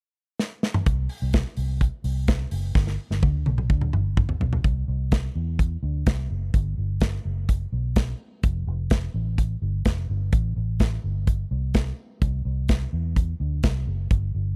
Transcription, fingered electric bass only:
0.86 1.06 C2 medium
1.22 1.42 C2 medium
1.57 1.87 C2 medium
2.04 2.45 C2 medium
2.52 2.72 F#1 medium
2.75 2.95 G1 loud
3.10 3.21 G1 medium
3.23 3.43 D2 medium
3.46 3.67 B1 medium
3.70 3.90 D2 medium
3.93 4.34 G1 medium
4.40 4.61 B1 medium
4.64 4.85 C2 medium
4.88 5.28 C2 medium
5.35 5.76 E2 medium
5.83 6.03 D2 medium
6.07 6.27 C2 medium
6.30 6.50 F#1 medium
6.54 6.74 G1 medium
6.78 7.18 G1 medium
7.25 7.65 F#1 medium
7.72 8.13 B1 medium
8.43 8.64 F1 loud
8.67 9.07 F1 medium
9.14 9.55 A1 medium
9.62 9.82 G1 medium
9.85 10.06 F1 medium
10.10 10.30 G1 medium
10.33 10.53 A1 medium
10.56 10.97 A1 medium
11.04 11.44 G1 medium
11.51 11.91 C2 medium
12.22 12.42 C2 medium
12.45 12.86 C2 medium
12.93 13.33 E2 medium
13.40 13.60 D2 medium
13.64 13.84 C2 medium
13.87 14.07 F#1 medium
14.11 14.31 G1 loud
14.35 14.56 G1 medium

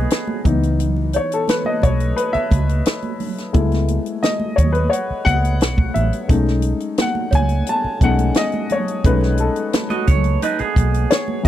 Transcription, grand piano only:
0.00 0.47 G#3 medium
0.00 0.47 A3 soft
0.00 0.47 C#4 soft
0.00 0.46 D#4 medium
0.00 0.48 G#4 medium
0.00 0.47 A4 medium
0.00 0.48 B4 medium
0.00 0.48 C#5 medium
0.00 0.47 D#5 medium
0.45 1.44 E3 medium
0.45 1.44 B3 soft
0.45 1.45 D#4 medium
1.16 1.33 C#5 medium
1.34 1.50 A4 medium
1.50 1.67 B4 medium
1.66 1.83 D#5 medium
1.83 2.18 C#5 medium
2.16 2.34 B4 medium
2.33 2.65 E5 medium
3.53 3.99 G#3 medium
3.53 4.00 A3 soft
3.53 4.00 B3 soft
3.53 4.00 E4 medium
4.23 4.55 D#5 medium
4.56 4.74 C#5 medium
4.72 4.91 B4 medium
4.90 4.98 C#5 medium
5.25 5.96 F#5 loud
5.94 6.02 E5 medium
6.28 8.00 G#3 medium
6.28 8.01 A3 soft
6.28 8.01 C#4 medium
6.28 8.01 D#4 medium
7.01 7.35 F#5 medium
7.35 7.69 G#5 medium
7.69 8.03 A5 medium
8.02 8.32 G#3 medium
8.02 8.33 A3 soft
8.02 8.33 C#4 soft
8.02 8.33 D#4 medium
8.02 8.11 F#5 medium
8.37 8.72 D#5 medium
8.72 9.06 C#5 medium
9.05 9.51 G#3 medium
9.05 9.50 A3 soft
9.05 9.51 C#4 soft
9.05 9.51 D#4 medium
9.05 9.40 B4 medium
9.40 9.71 A4 medium
11.11 11.46 C#5 medium
11.43 11.48 E3 medium
11.43 11.48 B3 soft

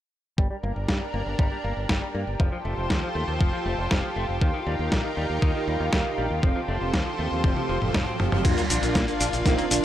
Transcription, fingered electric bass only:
0.38 0.47 G1 medium
0.63 0.72 G1 medium
0.76 0.85 G1 medium
0.89 0.97 G2 loud
1.14 1.23 G1 medium
1.26 1.35 G1 medium
1.39 1.48 G1 medium
1.64 1.73 G1 medium
1.77 1.86 G1 medium
1.89 1.98 G1 medium
2.15 2.23 G2 medium
2.27 2.36 G1 medium
2.40 2.49 F1 medium
2.65 2.74 F1 medium
2.77 2.86 F1 medium
2.90 2.99 D#2 medium
3.15 3.24 D#2 medium
3.28 3.37 D#2 medium
3.41 3.50 F1 medium
3.66 3.75 F1 medium
3.78 3.87 F1 medium
3.91 4.00 F1 loud
4.16 4.25 F1 medium
4.29 4.38 F1 medium
4.41 4.50 D#2 medium
4.67 4.75 D#2 medium
4.79 4.88 D#2 medium
4.92 5.01 A#1 medium
5.17 5.26 D#2 medium
5.30 5.39 D#2 medium
5.42 5.51 D#2 medium
5.68 5.76 D#2 medium
5.80 5.89 D#2 medium
5.93 6.02 D#2 medium
6.18 6.27 A#1 medium
6.30 6.39 D#2 medium
6.43 6.52 F1 medium
6.68 6.77 F1 medium
6.81 6.90 F1 medium
6.94 7.02 D#2 loud
7.19 7.28 D#2 medium
7.32 7.40 D#2 medium
7.44 7.53 F1 loud
7.69 7.78 F1 medium
7.82 7.91 F1 medium
7.94 8.03 F1 loud
8.20 8.29 F1 medium
8.33 8.41 F1 medium
8.45 8.54 A#1 loud
8.70 8.79 A#1 medium
8.83 8.92 A#1 medium
8.95 9.04 A#2 loud
9.21 9.29 A#1 medium
9.33 9.42 A#1 medium
9.46 9.55 A#1 loud
9.71 9.80 A#1 medium

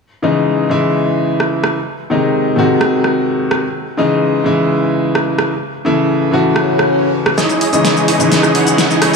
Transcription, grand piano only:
0.22 0.67 C#3 medium
0.22 0.67 E3 medium
0.22 0.67 G#3 medium
0.22 0.67 D#4 loud
0.69 1.73 C#3 medium
0.69 1.74 E3 medium
0.69 1.74 G#3 medium
0.69 1.74 E4 loud
2.10 2.54 C3 medium
2.10 2.54 D#3 medium
2.10 2.55 G#3 medium
2.10 2.55 D#4 loud
2.56 3.61 C3 medium
2.56 3.61 D#3 medium
2.56 3.62 G#3 medium
2.56 3.62 F#4 loud
3.97 4.42 C#3 medium
3.97 4.42 E3 medium
3.97 4.42 G#3 medium
3.97 4.42 D#4 loud
4.44 5.48 C#3 medium
4.44 5.49 E3 medium
4.44 5.49 G#3 medium
4.44 5.49 E4 loud
5.85 6.29 C#3 loud
5.85 6.29 E3 medium
5.85 6.30 A3 medium
5.85 6.30 E4 loud
6.31 7.36 C#3 medium
6.31 7.36 E3 medium
6.31 7.37 A3 medium
6.31 7.37 F#4 loud
7.72 8.17 C#3 medium
7.72 8.17 E3 medium
7.72 8.17 G#3 medium
7.72 8.17 D#5 loud
8.18 9.15 C#3 loud
8.18 9.15 E3 medium
8.18 9.15 G#3 medium

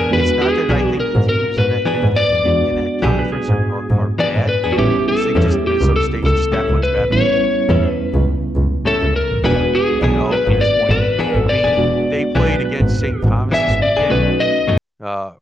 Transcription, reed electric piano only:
0.10 2.40 G#3 medium
0.10 2.41 B3 medium
0.10 2.41 D4 soft
0.10 2.41 F#4 medium
2.44 4.73 G#3 medium
2.44 4.74 B3 soft
2.44 4.74 D4 medium
2.44 4.75 F#4 medium
4.77 7.07 G3 medium
4.77 7.07 B3 medium
4.77 7.07 C#4 soft
4.77 7.08 E4 medium
7.10 9.40 G3 medium
7.10 9.40 B3 medium
7.10 9.40 C#4 medium
7.10 9.41 E4 medium
9.43 11.73 G#3 medium
9.43 11.73 B3 medium
9.43 11.73 D4 soft
9.43 11.74 F#4 medium
11.76 14.06 G#3 medium
11.76 14.06 B3 medium
11.76 14.06 D4 medium
11.76 14.07 F#4 medium
14.09 14.78 A3 medium
14.09 14.78 C#4 medium
14.09 14.78 D#4 soft
14.09 14.78 F#4 medium

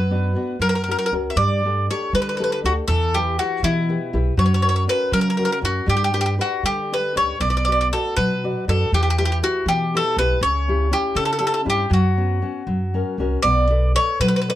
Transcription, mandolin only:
0.00 0.61 B4 medium
0.62 0.68 A#4 medium
0.69 0.74 A#4 medium
0.75 0.82 A#4 soft
0.84 0.90 A#4 soft
0.91 0.97 A#4 medium
0.99 1.05 A#4 medium
1.06 1.13 A#4 medium
1.30 1.37 E5 soft
1.37 1.85 D5 medium
1.91 2.13 C#5 medium
2.15 2.21 B4 medium
2.22 2.28 B4 medium
2.29 2.36 B4 medium
2.37 2.43 B4 soft
2.44 2.51 B4 medium
2.52 2.59 B4 soft
2.66 2.72 F#4 medium
2.88 3.16 A4 medium
3.14 3.37 G4 medium
3.39 3.61 F#4 medium
3.64 4.16 E4 medium
4.39 4.45 C#5 medium
4.46 4.53 C#5 medium
4.54 4.61 C#5 medium
4.62 4.68 C#5 medium
4.69 4.75 C#5 medium
4.76 4.83 C#5 medium
4.89 5.12 B4 medium
5.13 5.20 A#4 medium
5.21 5.28 A#4 medium
5.30 5.36 A#4 medium
5.37 5.44 A#4 soft
5.45 5.51 A#4 medium
5.52 5.58 A#4 medium
5.65 5.87 F#4 medium
5.90 5.95 G4 medium
5.97 6.03 G4 medium
6.04 6.12 G4 medium
6.14 6.20 G4 medium
6.21 6.25 G4 medium
6.26 6.33 G4 soft
6.41 6.63 F#4 medium
6.66 6.92 G4 medium
6.94 7.15 B4 medium
7.17 7.39 C#5 medium
7.41 7.48 D5 medium
7.50 7.56 D5 soft
7.57 7.64 D5 medium
7.65 7.71 D5 medium
7.72 7.78 D5 medium
7.81 7.86 D5 medium
7.93 8.16 A4 medium
8.17 8.64 B4 medium
8.69 8.91 A4 medium
8.94 9.00 G4 medium
9.03 9.08 G4 medium
9.10 9.16 G4 medium
9.18 9.23 G4 medium
9.25 9.30 G4 medium
9.32 9.37 G4 soft
9.44 9.65 F#4 medium
9.68 9.95 G4 medium
9.97 10.18 A4 medium
10.19 10.40 B4 medium
10.43 10.94 C#5 medium
10.93 11.17 G4 medium
11.16 11.24 A4 medium
11.25 11.31 A4 medium
11.33 11.38 A4 soft
11.39 11.46 A4 soft
11.47 11.53 A4 medium
11.54 11.61 A4 medium
11.70 11.93 G4 medium
11.93 13.16 F#4 medium
13.42 13.91 D5 medium
13.96 14.18 C#5 medium
14.21 14.27 B4 medium
14.28 14.35 B4 medium
14.36 14.40 B4 medium
14.42 14.48 B4 soft
14.50 14.56 B4 medium

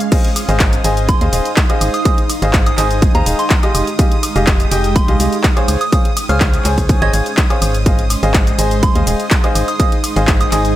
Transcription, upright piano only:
0.12 0.28 G#4 medium
0.12 0.28 C5 medium
0.12 0.28 D#5 medium
0.12 0.28 F5 medium
0.49 0.82 G#4 medium
0.49 0.82 C5 medium
0.49 0.82 D#5 medium
0.49 0.82 F5 medium
0.84 1.18 G#4 medium
0.84 1.18 C5 medium
0.84 1.18 D#5 medium
0.84 1.18 G#5 medium
1.21 1.31 G#4 medium
1.21 1.30 C5 medium
1.21 1.30 D#5 medium
1.21 1.31 F5 loud
1.33 1.49 G#4 medium
1.33 1.49 C5 medium
1.33 1.49 D#5 medium
1.33 1.49 F5 medium
1.70 1.94 G#4 medium
1.70 1.94 C5 medium
1.70 1.94 D#5 medium
1.70 1.94 F5 loud
2.05 2.21 G#4 medium
2.05 2.21 C5 medium
2.05 2.21 D#5 medium
2.05 2.21 F5 medium
2.42 2.75 G#4 medium
2.42 2.75 C5 medium
2.42 2.75 D#5 medium
2.42 2.75 F5 loud
2.78 3.12 G#4 medium
2.78 3.12 C5 medium
2.78 3.12 D#5 medium
2.78 3.12 G#5 medium
3.15 3.24 G#4 medium
3.15 3.24 C5 medium
3.15 3.24 D#5 medium
3.15 3.24 F5 loud
3.26 3.42 G#4 medium
3.26 3.42 C5 medium
3.26 3.42 D#5 medium
3.26 3.42 F5 medium
3.63 3.88 G4 medium
3.63 3.88 G#4 medium
3.63 3.88 D#5 medium
3.63 3.88 F5 loud
3.99 4.15 G4 medium
3.99 4.15 G#4 medium
3.99 4.15 D#5 medium
3.99 4.15 F5 medium
4.36 4.69 G4 medium
4.36 4.69 G#4 medium
4.36 4.69 D#5 medium
4.36 4.69 F5 loud
4.71 5.05 G4 medium
4.71 5.05 G#4 medium
4.71 5.05 D#5 medium
4.71 5.05 G5 medium
5.08 5.18 G4 medium
5.08 5.18 G#4 medium
5.08 5.18 D#5 medium
5.08 5.18 F5 loud
5.20 5.36 G4 medium
5.20 5.36 G#4 medium
5.20 5.36 D#5 medium
5.20 5.36 F5 medium
5.57 5.81 G#4 medium
5.57 5.81 C5 medium
5.57 5.81 C#5 medium
5.57 5.81 F5 loud
5.92 6.08 G#4 medium
5.92 6.08 C5 medium
5.92 6.08 C#5 medium
5.92 6.08 F5 medium
6.29 6.62 G#4 medium
6.29 6.62 C5 medium
6.29 6.62 C#5 medium
6.29 6.62 F5 loud
6.65 6.99 G#4 medium
6.65 6.99 C5 medium
6.65 6.99 C#5 medium
6.65 6.99 G#5 medium
7.02 7.11 G#4 loud
7.02 7.11 C5 medium
7.02 7.11 C#5 medium
7.02 7.11 D#5 loud
7.14 7.29 G#4 medium
7.14 7.29 C5 medium
7.14 7.29 C#5 medium
7.14 7.29 F5 medium
7.50 7.75 G#4 medium
7.50 7.75 C5 medium
7.50 7.75 C#5 medium
7.50 7.75 F5 loud
7.86 8.02 G#4 medium
7.86 8.02 C5 medium
7.86 8.02 D#5 medium
7.86 8.02 F5 medium
8.23 8.56 G#4 medium
8.23 8.56 C5 medium
8.23 8.56 D#5 medium
8.23 8.56 F5 loud
8.59 8.92 G#4 medium
8.59 8.92 C5 medium
8.59 8.92 D#5 medium
8.59 8.92 G#5 medium
8.95 9.05 G#4 medium
8.95 9.05 C5 medium
8.95 9.05 D#5 medium
8.95 9.05 F5 loud
9.07 9.23 G#4 medium
9.07 9.23 C5 medium
9.07 9.23 D#5 medium
9.07 9.23 F5 medium
9.44 9.68 G#4 medium
9.44 9.68 C5 medium
9.44 9.68 D#5 medium
9.44 9.68 F5 loud
9.80 9.95 G#4 medium
9.80 9.95 C5 medium
9.80 9.95 D#5 medium
9.80 9.95 F5 medium
10.16 10.49 G#4 medium
10.16 10.49 C5 medium
10.16 10.49 D#5 medium
10.16 10.49 F5 loud
10.52 10.76 G#4 medium
10.52 10.76 C5 medium
10.52 10.76 D#5 medium
10.52 10.76 G#5 medium

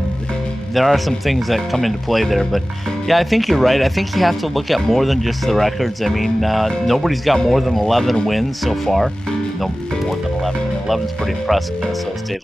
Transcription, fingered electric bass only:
0.00 0.49 C2 medium
0.61 0.74 G2 medium
0.94 1.19 G2 medium
1.25 1.77 F2 medium
1.90 2.03 C2 medium
2.22 2.48 C2 medium
2.54 3.05 G2 medium
3.18 3.31 D2 medium
3.50 3.76 D2 medium
3.82 4.33 G2 medium
4.46 4.59 D2 medium
4.78 5.04 D2 medium
5.10 5.61 C2 medium
5.74 5.87 G2 medium
6.06 6.32 G2 medium
6.38 6.89 F2 medium
7.02 7.15 C2 medium
7.34 7.60 C2 medium
7.66 8.18 G2 medium
8.30 8.43 D2 medium
8.62 8.88 D2 medium
8.95 9.46 G2 medium
9.58 9.71 D2 medium
9.91 10.17 G2 medium
10.23 10.74 C2 medium
10.86 11.12 E2 medium
11.19 11.32 G2 medium
11.51 12.02 F2 loud
12.15 12.35 A2 medium

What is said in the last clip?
th- there are some things that come into play there, but yeah, I think you're right. I think you have to look at more than just the records. I mean, uh, nobody's got more than 11 wins so far. No more than 11. I mean, 11 is pretty impressive. Minnesota State